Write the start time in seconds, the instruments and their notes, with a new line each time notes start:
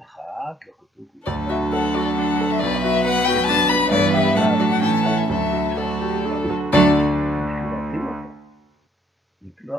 1.26 grand piano D2, cello F#3, viola D4, violin A4 D5
1.49 grand piano F#4, violin E5
1.73 grand piano A4, violin F#5
1.95 grand piano F#4, violin D5
2.16 grand piano D4, violin F#5
2.41 grand piano A4
2.51 violin E5
2.59 grand piano B1, viola B3, violin B4 D5
2.81 grand piano F#4, violin E5
3.04 grand piano B4, violin F#5
3.25 grand piano F#4, violin G5
3.46 grand piano D4, violin A5
3.69 grand piano B4, violin B5
3.91 grand piano G2, cello E3, viola B3, violin B4 D5
4.14 grand piano E4 G4, violin E5
4.36 grand piano A2, cello F#3, viola D4, violin A4 F#5
4.59 grand piano D4 F#4, violin D5
4.70 violin F#5
4.81 grand piano A2, cello E3, viola C#4, violin A4 G5
4.95 violin A5
5.04 grand piano C#4 E4, violin F#5
5.18 violin E5
5.28 grand piano D2, cello F#3, viola D4, violin A4 E5
5.52 grand piano F#4
5.77 cello F#3, viola F#4, grand piano A4, violin A4 D5
6.01 grand piano F#4, viola G4
6.25 grand piano D4, viola A4
6.50 viola F#4, grand piano A4
6.73 grand piano D2 D3 A3 D4 F#4 D5, cello F#3, viola D4, violin A4 D5